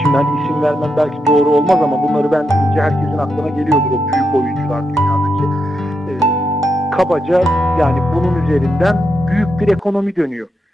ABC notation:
X:1
M:3/4
L:1/8
Q:1/4=73
K:G
V:1 name="Music box"
b3 a f2 | g3 a g2 | b3 a g2 | b4- b z |]
V:2 name="Harp" clef=bass
D, B, D, A, F A, | G,, D, B, D, D D, | G,, D, G, B,3 | E,, B,, E, F,3 |]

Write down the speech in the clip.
Şimdi hani isim vermem belki doğru olmaz ama bunları ben deyince herkesin aklına geliyordur o büyük oyuncular dünyadaki e, kabaca yani bunun üzerinden büyük bir ekonomi dönüyor.